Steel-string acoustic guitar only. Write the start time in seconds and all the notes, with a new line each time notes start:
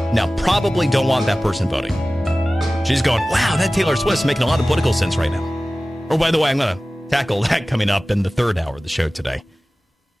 Already playing: E3 G#3 C#4 E4
0.17 E3 G#3 C#4 E4
0.51 E2 B2 E3 G#3 C#4 E4
1.19 E3 G#3 C#4 E4
1.54 E3 G#3 C#4 E4
1.90 E2 B2 E3 G#3 C#4 E4
2.60 E3 G#3 C#4 E4
2.97 E3 G#3 C#4 E4
3.34 E2 B2 E3 G#3 E4
4.09 E3 G#3 C#4 E4
4.42 E2
4.47 B2 E3
4.53 G#3 B3
4.59 E4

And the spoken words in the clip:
Now, probably don't want that person voting. She's going, wow, that Taylor Swift's making a lot of political sense right now. Oh, by the way, I'm going to tackle that coming up in the third hour of the show today.